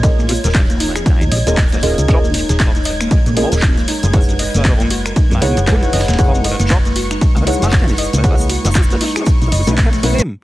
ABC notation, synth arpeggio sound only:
X:1
M:4/4
L:1/16
Q:"Swing 16ths" 1/4=117
K:Gbmix
V:1 name="Synth arpeggio sound"
e B, =F B E B, E A E E e B, e B, F B | E B, E A E E e B, e B, =F B E B, E A | E E e B, e B, G B E B, E A E E e B, | E E e B, e B, G E E B, E A E E e B, |
e B, G E E B, E A E E e =A, e A, ^F E |]